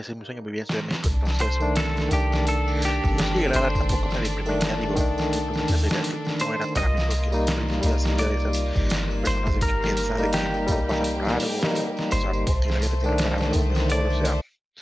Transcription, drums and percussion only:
0.69 snare
0.91 snare
1.04 kick, closed hi-hat, tambourine
1.25 snare, tambourine
1.39 closed hi-hat, tambourine
1.60 tambourine
1.76 snare, closed hi-hat, tambourine
1.97 snare, tambourine
2.11 closed hi-hat, tambourine
2.32 snare, tambourine
2.47 closed hi-hat, tambourine
2.68 tambourine
2.82 closed hi-hat, tambourine
3.04 kick, tambourine
3.18 snare, closed hi-hat, tambourine
3.39 tambourine, triangle
3.53 closed hi-hat, tambourine
3.75 kick, tambourine
3.89 kick, closed hi-hat, tambourine
4.11 snare, tambourine
4.25 closed hi-hat, tambourine
4.46 tambourine, triangle
4.61 snare, closed hi-hat, tambourine
4.81 tambourine
4.96 kick, closed hi-hat, tambourine
5.18 snare, tambourine
5.33 closed hi-hat, tambourine
5.53 snare, tambourine
5.68 open hi-hat, tambourine, triangle
5.89 snare, tambourine
6.04 closed hi-hat, tambourine
6.25 snare, tambourine
6.39 closed hi-hat, tambourine
6.61 tambourine
6.75 kick, closed hi-hat, tambourine
6.97 snare, tambourine
7.10 closed hi-hat, tambourine
7.32 tambourine
7.47 snare, closed hi-hat, tambourine
7.68 snare, tambourine
7.83 closed hi-hat, tambourine
8.04 snare, tambourine
8.18 closed hi-hat, tambourine
8.40 tambourine
8.53 closed hi-hat, tambourine
8.75 kick, tambourine
8.89 snare, closed hi-hat, tambourine
9.11 tambourine, triangle
9.25 closed hi-hat, tambourine
9.47 kick, tambourine
9.61 kick, closed hi-hat, tambourine
9.82 snare, tambourine
9.97 closed hi-hat, tambourine
10.18 tambourine, triangle
10.33 snare, closed hi-hat, tambourine
10.54 tambourine
10.68 kick, closed hi-hat, tambourine
10.89 snare, tambourine
11.04 closed hi-hat, tambourine
11.25 snare, tambourine
11.40 open hi-hat, tambourine, triangle
11.61 snare, tambourine
11.75 closed hi-hat, tambourine
11.97 snare, tambourine
12.11 closed hi-hat, tambourine
12.33 tambourine
12.47 kick, closed hi-hat, tambourine
12.68 snare, tambourine
12.82 closed hi-hat, tambourine
13.04 tambourine
13.18 snare, closed hi-hat, tambourine
13.38 snare, tambourine
13.53 closed hi-hat, tambourine
13.75 snare, tambourine
13.89 closed hi-hat, tambourine
14.10 tambourine
14.25 closed hi-hat, tambourine

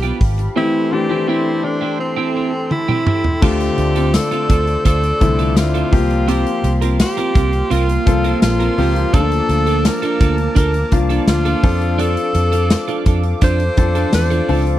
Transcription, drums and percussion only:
0.03 closed hi-hat
0.21 kick, open hi-hat
0.39 closed hi-hat
2.71 high tom
2.89 mid tom
3.07 mid tom
3.24 floor tom
3.42 kick, crash
3.60 closed hi-hat
3.78 closed hi-hat
3.96 closed hi-hat
4.14 snare, closed hi-hat, tambourine
4.32 closed hi-hat
4.50 kick, closed hi-hat
4.67 closed hi-hat
4.85 kick, closed hi-hat
5.04 closed hi-hat
5.21 kick, closed hi-hat
5.39 closed hi-hat
5.57 snare, closed hi-hat, tambourine
5.75 closed hi-hat
5.93 kick, open hi-hat
6.11 closed hi-hat
6.28 closed hi-hat
6.47 closed hi-hat
6.64 closed hi-hat
6.82 closed hi-hat
6.99 snare, closed hi-hat, tambourine
7.18 closed hi-hat
7.35 kick, closed hi-hat
7.53 closed hi-hat
7.71 closed hi-hat
7.89 closed hi-hat
8.07 kick, closed hi-hat
8.25 closed hi-hat
8.42 snare, closed hi-hat, tambourine
8.60 closed hi-hat
8.78 open hi-hat
8.96 closed hi-hat
9.14 kick, closed hi-hat
9.32 closed hi-hat
9.49 closed hi-hat
9.67 closed hi-hat
9.85 snare, closed hi-hat, tambourine
10.03 closed hi-hat
10.21 kick, closed hi-hat
10.38 closed hi-hat
10.56 kick, closed hi-hat
10.74 closed hi-hat
10.92 kick, closed hi-hat
11.10 closed hi-hat
11.28 snare, closed hi-hat, tambourine
11.46 closed hi-hat
11.63 kick, open hi-hat
11.82 closed hi-hat
11.99 closed hi-hat
12.17 closed hi-hat
12.35 closed hi-hat
12.53 closed hi-hat
12.70 snare, closed hi-hat, tambourine
12.88 closed hi-hat
13.06 kick, closed hi-hat
13.23 closed hi-hat
13.41 kick, closed hi-hat
13.60 closed hi-hat
13.77 kick, closed hi-hat
13.95 closed hi-hat
14.13 snare, closed hi-hat, tambourine
14.31 closed hi-hat
14.49 open hi-hat
14.67 closed hi-hat

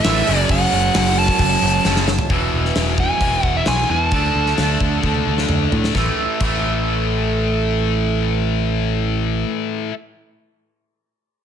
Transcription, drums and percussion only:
0.04 snare, open hi-hat
0.27 open hi-hat
0.49 kick, open hi-hat
0.72 open hi-hat
0.94 snare, open hi-hat
1.06 snare
1.17 open hi-hat
1.28 kick
1.39 kick, open hi-hat
1.62 open hi-hat
1.85 snare
1.96 snare
2.08 snare
2.19 floor tom
2.30 kick, open hi-hat
2.65 snare
2.75 snare, open hi-hat
2.98 kick
3.21 kick, open hi-hat
3.43 kick
3.66 snare, open hi-hat
4.11 kick, open hi-hat
4.46 snare
4.57 snare, open hi-hat
4.80 kick
5.03 kick
5.15 high tom
5.38 snare
5.49 mid tom
5.72 floor tom
5.84 snare
5.95 kick, snare
6.40 kick, crash

